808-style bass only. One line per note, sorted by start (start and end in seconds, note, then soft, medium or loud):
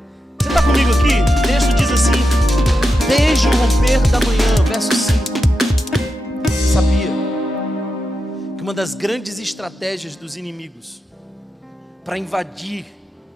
0.40 1.00 C2 loud
1.02 1.78 G1 medium
1.79 2.39 C2 loud
2.40 2.99 G1 medium
3.18 3.78 A#1 loud
3.79 4.55 F1 medium
5.95 6.05 C2 loud
6.47 6.96 C2 loud